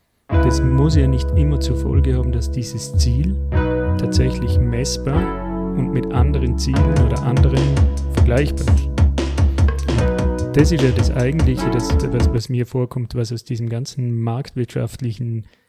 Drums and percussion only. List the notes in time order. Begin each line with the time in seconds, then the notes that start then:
6.76 kick, closed hi-hat
6.96 kick, closed hi-hat
7.16 closed hi-hat
7.37 kick, closed hi-hat
7.57 snare, closed hi-hat
7.77 kick, closed hi-hat
7.97 closed hi-hat
8.17 kick, closed hi-hat
8.37 closed hi-hat
8.57 open hi-hat
8.68 kick
8.77 closed hi-hat
8.98 kick, closed hi-hat
9.18 snare, closed hi-hat
9.38 kick, closed hi-hat
9.58 kick, closed hi-hat
9.68 cross-stick
9.79 closed hi-hat
9.88 snare
9.98 kick, closed hi-hat
10.18 kick, closed hi-hat
10.39 closed hi-hat
10.59 kick, closed hi-hat
10.79 snare, closed hi-hat
10.99 kick, closed hi-hat
11.19 closed hi-hat
11.39 kick, closed hi-hat
11.60 closed hi-hat
11.80 closed hi-hat
11.90 kick
12.00 closed hi-hat
12.20 kick, closed hi-hat